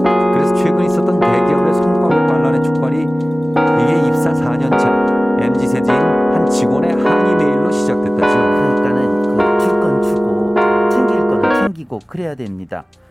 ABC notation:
X:1
M:4/4
L:1/8
Q:1/4=103
K:F#
V:1 name="Tine electric piano"
[F,A,EG]3 z [F,A,EG]3 [D,B,CA]- | [D,B,CA]2 z2 [D,B,CA]3 z | [G,B,CFA]3 z [G,B,CFB]3 z | [G,=DFB]3 z [G,DFB]3 z |
[G,EFA]3 z [G,EFA]3 [B,DA^Bc] |]